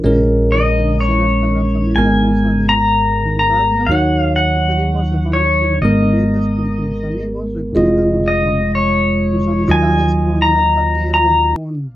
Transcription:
0.04 A#1 A#2 G#3 C#4 A#4
0.52 D#5
1.00 C#5
1.96 G#1 G#2 G#3 B3 A#4 G#5
2.69 A#5
3.39 A#5
3.87 D#2 F#3 F#5
3.91 D#2 D#3 D#4 C#5
4.21 F5
4.36 F#5
5.33 C#5
5.81 G#1 G#2 G#3 B3 A#4 D#5
7.75 F1 F2 G#3 F4 D#5
8.28 D#5
8.75 C#5
9.67 D#2 D#3 F#3 F4 D#5 G#5
10.42 A#5
11.14 A#5

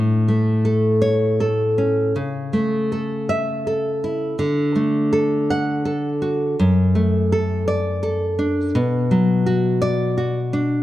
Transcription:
Already playing: A2
0.28 A3
0.65 A4
1.02 C#5
1.40 A4
1.78 C#4
2.16 C#3
2.53 A3
2.92 A4
3.29 E5
3.67 A4
4.04 E4
4.39 D3
4.76 A3
5.13 A4
5.50 F#5
5.85 A4
6.22 F#4
6.59 F#2
6.95 A3
7.32 A4
7.68 D5
8.03 A4
8.39 D4
8.75 B2
9.11 F#3
9.46 F#4
9.82 D5
10.18 F#4
10.53 D4

